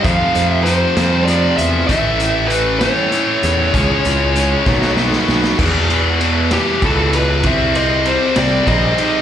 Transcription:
0.03 distorted electric guitar F2 C3 F3, picked electric bass F2, clean electric guitar F3 A3 C4 F4, lead electric guitar F5, kick, closed hi-hat
0.35 picked electric bass F2, clean electric guitar F3 A3 C4 F4, closed hi-hat
0.49 lead electric guitar E5
0.64 distorted electric guitar F2 C3 F3, clean electric guitar F3 A3 C4, lead electric guitar C5, closed hi-hat
0.68 clean electric guitar F4
0.96 distorted electric guitar F2 C3 F3, picked electric bass F2, clean electric guitar F3 A3 C4 F4, snare, closed hi-hat
1.25 distorted electric guitar F2 C3 F3, clean electric guitar F3 A3 C4, lead electric guitar D5, closed hi-hat
1.29 clean electric guitar F4
1.57 picked electric bass E2, clean electric guitar A3 C4 F4, lead electric guitar E5, closed hi-hat
1.87 picked electric bass A1, distorted electric guitar A2 E3 A3, clean electric guitar E3 A3 C#4 E4, lead electric guitar E5, kick, closed hi-hat
2.20 clean electric guitar E3 A3 C#4 E4, closed hi-hat
2.48 distorted electric guitar A2 E3, clean electric guitar E3, lead electric guitar B4, closed hi-hat
2.52 clean electric guitar A3 C#4 E4, distorted electric guitar A3
2.79 distorted electric guitar A2 E3 A3, clean electric guitar A3 C#4 E4, lead electric guitar C#5, snare, closed hi-hat
2.83 clean electric guitar E3
3.12 distorted electric guitar A2 E3 A3, clean electric guitar E3 A3 C#4 E4, closed hi-hat
3.43 picked electric bass E2, clean electric guitar E3 A3 C#4 E4, closed hi-hat
3.74 picked electric bass C#2, clean electric guitar C#3 G#3 C#4 E4, distorted electric guitar C#3 G#3 C#4, kick, closed hi-hat
4.05 picked electric bass C#2, clean electric guitar C#3 G#3 C#4 E4, closed hi-hat
4.36 distorted electric guitar C#3 G#3 C#4, clean electric guitar C#3 G#3 C#4 E4, closed hi-hat
4.66 picked electric bass B1, distorted electric guitar B2 F#3 B3, clean electric guitar B2 F#3 A3 D#4, kick, snare
4.82 snare
4.97 distorted electric guitar B2 F#3 B3, clean electric guitar B2 F#3 A3 D#4, snare
5.12 snare
5.28 picked electric bass B1, clean electric guitar B2 F#3 A3 D#4, snare
5.44 snare
5.58 distorted electric guitar E2 B2 E3, picked electric bass E2, clean electric guitar E3, kick, crash
5.90 distorted electric guitar E2 B2 E3, ride
6.21 distorted electric guitar E2 B2 E3, clean electric guitar B3, ride
6.51 distorted electric guitar E2 B2 E3, clean electric guitar E3, lead electric guitar G4, snare, ride
6.82 picked electric bass C#2, distorted electric guitar E2 B2 E3, clean electric guitar B3, lead electric guitar A4, kick, ride
7.13 clean electric guitar E4, lead electric guitar B4, ride
7.43 picked electric bass C2, clean electric guitar C3, distorted electric guitar C3 G3 C4, lead electric guitar E5, kick, ride
7.75 distorted electric guitar C3 G3 C4, lead electric guitar D#5, ride
8.05 distorted electric guitar C3 G3 C4, clean electric guitar C4, lead electric guitar C5, ride
8.36 picked electric bass C2, distorted electric guitar C3 G3 C4, clean electric guitar C3, lead electric guitar D5, snare, ride
8.66 picked electric bass A#1, distorted electric guitar C3 G3 C4, clean electric guitar C4, lead electric guitar D#5, kick, ride
8.97 clean electric guitar D#4, ride

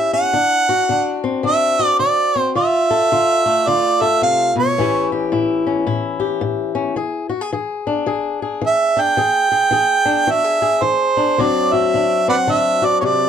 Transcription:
Already playing: steel-string acoustic guitar A2 C#4 E4 G4, harmonica E5
0.13 steel-string acoustic guitar C#4, harmonica F#5
0.33 steel-string acoustic guitar D3 D4
0.69 steel-string acoustic guitar F#4
0.89 steel-string acoustic guitar D3 D4
1.24 steel-string acoustic guitar C4
1.43 steel-string acoustic guitar D3 D4, harmonica E5
1.79 steel-string acoustic guitar F#4
1.86 harmonica D5
1.99 steel-string acoustic guitar D3, harmonica D5
2.36 steel-string acoustic guitar C4
2.55 steel-string acoustic guitar D3 F4, harmonica E5
2.91 steel-string acoustic guitar A4
3.12 steel-string acoustic guitar D3 F4
3.46 steel-string acoustic guitar A3
3.67 steel-string acoustic guitar D3 F4, harmonica D5
4.01 steel-string acoustic guitar A4, harmonica E5
4.22 steel-string acoustic guitar C3, harmonica F5
4.56 steel-string acoustic guitar B2, harmonica C#5
4.78 steel-string acoustic guitar A2 E3 C#4 E4 G4
5.12 steel-string acoustic guitar G4
5.32 steel-string acoustic guitar A2 E4
5.67 steel-string acoustic guitar C#4
5.87 steel-string acoustic guitar A2 E4
6.20 steel-string acoustic guitar G4
6.41 steel-string acoustic guitar A2
6.75 steel-string acoustic guitar C#4
6.96 steel-string acoustic guitar E3 G#4
7.29 steel-string acoustic guitar F#4
7.41 steel-string acoustic guitar G#4
7.53 steel-string acoustic guitar E3 G#4
7.87 steel-string acoustic guitar D4
8.06 steel-string acoustic guitar E3 G#4
8.42 steel-string acoustic guitar G#4
8.62 steel-string acoustic guitar E3
8.67 harmonica E5
8.97 steel-string acoustic guitar D4, harmonica G5
9.17 steel-string acoustic guitar E3 G#4
9.52 steel-string acoustic guitar G#4
9.71 steel-string acoustic guitar E3 G#4
10.05 steel-string acoustic guitar D4
10.27 steel-string acoustic guitar E3 F#4, harmonica E5
10.44 steel-string acoustic guitar G#4
10.62 steel-string acoustic guitar G#4
10.82 steel-string acoustic guitar E3, harmonica C5
11.17 steel-string acoustic guitar D4
11.38 steel-string acoustic guitar D3 F#3 C4 D4 F#4, harmonica D5
11.73 steel-string acoustic guitar F#4, harmonica E5
11.94 steel-string acoustic guitar D3 D4
12.28 steel-string acoustic guitar C4, harmonica B4 D5 F#5
12.47 steel-string acoustic guitar D3 D4, harmonica E5
12.82 steel-string acoustic guitar F#4, harmonica D5
13.01 steel-string acoustic guitar C3, harmonica C#5
13.05 harmonica D5

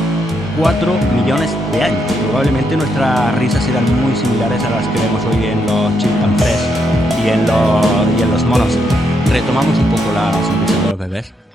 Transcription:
Already playing: picked electric bass A1, distorted electric guitar A2 E3 A3, overdriven electric guitar A2 E3 A3 C#4 E4, analog synth pad A3 G#5 C#6
0.29 picked electric bass G1, ride
0.64 picked electric bass G#1, overdriven electric guitar G#2 D#3 G#3 B3 D#4 G#4, analog synth pad G#4 F#5 B5, clean electric guitar D#5, kick, ride
1.01 picked electric bass F#2, kick, ride
1.36 picked electric bass G#1, clean electric guitar E5, ride
1.73 overdriven electric guitar G#2 D#3 G#3 B3 D#4 G#4, clean electric guitar D#5, ride
2.09 picked electric bass G#1, snare, ride
2.44 picked electric bass G#1, kick, ride
2.80 picked electric bass G#1, distorted electric guitar G#2 D#3, ride
2.85 distorted electric guitar G#3
3.16 picked electric bass G#1, overdriven electric guitar G#2 D#3 G#3 B3 D#4, ride
3.51 picked electric bass G#1, overdriven electric guitar G#2 D#3 G#3 B3 D#4, kick, ride
3.55 overdriven electric guitar B3 D#4 G#4
3.87 picked electric bass G#1, kick, ride
4.24 picked electric bass G#1, ride
4.60 picked electric bass G#1, overdriven electric guitar G#2 D#3 G#3 B3 D#4 G#4, ride
4.80 snare
4.96 picked electric bass G#1, snare, ride
5.32 picked electric bass G#1, kick, ride
5.68 picked electric bass G#1, distorted electric guitar G#2 D#3 G#3, ride
6.02 picked electric bass G#1, overdriven electric guitar G#2 D#3 G#3 B3 D#4, snare, ride
6.21 floor tom
6.38 picked electric bass E1, overdriven electric guitar E2 B2 E3 G#3 B3 E4 G#4, analog synth pad E4 G#4 D#6, clean electric guitar D#5, kick, crash, ride
6.75 picked electric bass E1, ride, tambourine
6.93 kick, tambourine
7.10 picked electric bass A1, overdriven electric guitar E3 G#3 B3 E4, clean electric guitar E5, ride, tambourine
7.31 tambourine
7.46 picked electric bass E1, distorted electric guitar B2 E3, overdriven electric guitar E3 G#3 B3 E4, clean electric guitar D#5, ride, tambourine
7.51 distorted electric guitar E2
7.64 tambourine
7.82 picked electric bass C#2, overdriven electric guitar E3 G#3 B3 E4, snare, ride
7.99 clean electric guitar C#5
8.17 picked electric bass E1, ride, tambourine
8.53 picked electric bass E1, distorted electric guitar E2 B2, overdriven electric guitar E3 G#3 B3 E4, clean electric guitar B4, kick, ride, tambourine
8.57 distorted electric guitar E3
8.71 snare, tambourine
8.89 picked electric bass E1, overdriven electric guitar E2 B2 E3 G#3 B3 G#4, clean electric guitar G#4, kick, ride, tambourine
8.93 overdriven electric guitar E4
9.24 picked electric bass A1, overdriven electric guitar A2 E3 A3 C#4 E4 A4, analog synth pad A3 G#5 C#6, kick, ride
9.61 picked electric bass A1, ride
9.79 kick, tambourine
9.97 picked electric bass A1, overdriven electric guitar A2 E3 A3 C#4 E4, ride, tambourine
10.15 tambourine
10.32 picked electric bass A1, overdriven electric guitar A2 E3 A3 C#4 E4, distorted electric guitar A2 E3 A3, ride, tambourine
10.50 tambourine
10.68 picked electric bass A1, overdriven electric guitar A2 E3 A3 C#4 E4, snare, ride, tambourine

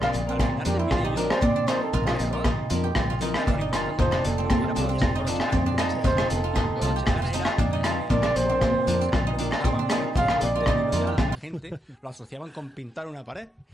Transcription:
Already playing: guzheng C4 F4 G4
0.01 clean electric guitar C4 D4 A#4, guzheng D4, trumpet F5, cross-stick, low agogo
0.13 fingered electric bass A#1, closed hi-hat, muted conga, high conga, shekere
0.27 guzheng C4, clean electric guitar C4 D4 A#4
0.39 guzheng A#3, kick, cross-stick, high conga, low agogo, shekere
0.65 fingered electric bass F2, clean electric guitar F3 C4 D4 A#4, guzheng D4, trumpet G4, closed hi-hat, shekere
0.78 guzheng C4, trumpet E4
0.91 fingered electric bass A#1, trumpet F4, kick, cross-stick, low agogo, shekere
1.04 guzheng D#4, trumpet G4
1.16 clean electric guitar F3 C4 D4 A#4, guzheng D4, trumpet A#4, closed hi-hat, shekere
1.30 clean electric guitar C4 D4 A#4, trumpet C5, cross-stick, low agogo
1.41 fingered electric bass A#2, guzheng C4, trumpet D5, kick, high conga, shekere
1.56 guzheng D4
1.67 clean electric guitar F3 C4 D4 A#4, guzheng D#4, trumpet C5, cross-stick, closed hi-hat, low agogo, shekere
1.82 trumpet A4
1.93 fingered electric bass A#1, guzheng F4, trumpet A#4, kick, shekere
2.06 clean electric guitar C4 D4 A#4, guzheng D#4, trumpet F4, cross-stick, low agogo
2.19 fingered electric bass A#1, closed hi-hat, muted conga, shekere
2.33 clean electric guitar C4 A#4, guzheng F4, muted clean electric guitar stroke
2.44 guzheng D#4, kick, cross-stick, high conga, low agogo, shekere
2.70 fingered electric bass F2, clean electric guitar F3 C4 D4 A#4, guzheng F4, closed hi-hat, high conga, shekere
2.84 guzheng G4
2.95 fingered electric bass A#1, kick, cross-stick, muted conga, low conga, low agogo, shekere
3.10 guzheng F4
3.21 clean electric guitar F3 C4 A#4, guzheng D#4, muted clean electric guitar stroke, closed hi-hat, shekere
3.34 clean electric guitar C4 D4 A#4, cross-stick, low agogo
3.47 fingered electric bass G1, guzheng D4, kick, high conga, shekere
3.61 guzheng D#4
3.72 clean electric guitar F3 D4 A#4, guzheng F4, cross-stick, closed hi-hat, muted conga, low agogo, shekere
3.98 fingered electric bass F1, clean electric guitar F3 C4 F4 A4, guzheng D#4, trumpet C5, kick, shekere
4.11 clean electric guitar C4 F4 A4, guzheng D4, cross-stick, low agogo
4.24 fingered electric bass F1, trumpet A4, closed hi-hat, muted conga, high conga, shekere
4.38 guzheng C4, clean electric guitar C4 F4 A4
4.50 guzheng C4, kick, cross-stick, high conga, low agogo, shekere
4.75 fingered electric bass C2, clean electric guitar F3 C4 F4 A4, guzheng D4, closed hi-hat, shekere
4.89 guzheng C4
5.00 fingered electric bass F1, kick, cross-stick, low agogo, shekere
5.15 guzheng D#4
5.27 clean electric guitar F3 C4 F4 A4, guzheng D4, closed hi-hat, shekere
5.40 clean electric guitar C4 A4, cross-stick, low agogo
5.52 fingered electric bass F2, guzheng C4, kick, high conga, shekere
5.66 guzheng D4
5.78 clean electric guitar F3 C4 F4 A4, guzheng D#4, cross-stick, closed hi-hat, muted conga, low agogo, shekere
6.04 fingered electric bass F1, guzheng F4, trumpet C5, kick, muted conga, shekere
6.17 clean electric guitar C4 F4 A4, guzheng D#4, cross-stick, low agogo
6.30 fingered electric bass F1, trumpet A4, closed hi-hat, muted conga, shekere
6.43 clean electric guitar C4 F4 A4, guzheng F4
6.55 guzheng D#4, kick, cross-stick, high conga, low agogo, shekere
6.81 fingered electric bass C2, clean electric guitar C4 F4 A4, guzheng F4, muted clean electric guitar stroke, closed hi-hat, high conga, shekere
6.96 guzheng G4
7.06 fingered electric bass F1, kick, cross-stick, muted conga, low conga, low agogo, shekere
7.22 guzheng F4
7.33 clean electric guitar F3 C4 F4 A4, guzheng D#4, closed hi-hat, shekere
7.45 clean electric guitar C4 F4 A4, cross-stick, low agogo
7.58 fingered electric bass F2, guzheng D4, kick, high conga, shekere
7.73 guzheng D#4
7.83 clean electric guitar F3 C4 F4 A4, guzheng F4, cross-stick, closed hi-hat, muted conga, low agogo
8.10 fingered electric bass A#1, clean electric guitar F3 C4 D4 A#4, guzheng F4, trumpet D5, kick, shekere
8.22 clean electric guitar C4 D4 A#4, guzheng D4, cross-stick, low agogo
8.36 fingered electric bass A#1, trumpet C5, closed hi-hat, muted conga, high conga, shekere
8.49 guzheng C4, clean electric guitar C4 D4 A#4
8.61 guzheng C4, kick, cross-stick, high conga, low agogo, shekere
8.87 fingered electric bass F2, clean electric guitar F3 C4 D4 A#4, guzheng D4, closed hi-hat, shekere
9.01 guzheng C4
9.12 fingered electric bass A#1, kick, cross-stick, low agogo, shekere
9.27 guzheng D#4
9.38 clean electric guitar F3 C4 D4 A#4, guzheng D4, closed hi-hat
9.51 clean electric guitar C4 A#4, cross-stick, low agogo
9.64 fingered electric bass A#2, guzheng C4, kick, high conga, shekere
9.79 guzheng D4
9.89 clean electric guitar F3 C4 D4 A#4, guzheng D#4, cross-stick, closed hi-hat, muted conga, low agogo, shekere
10.15 fingered electric bass A#1, guzheng F4, trumpet F5, kick, shekere
10.28 clean electric guitar C4 D4 A#4, guzheng D#4, cross-stick, low agogo
10.41 fingered electric bass A#1, trumpet D5, closed hi-hat, shekere
10.55 clean electric guitar C4 D4 A#4, guzheng F4
10.66 guzheng D#4, kick, cross-stick, high conga, low agogo, shekere
10.92 fingered electric bass F2, clean electric guitar F3 C4 D4 A#4, guzheng F4, closed hi-hat, high conga, shekere
11.07 guzheng G4
11.18 fingered electric bass A#1, kick, cross-stick, muted conga, low conga, low agogo, shekere
11.32 guzheng F4

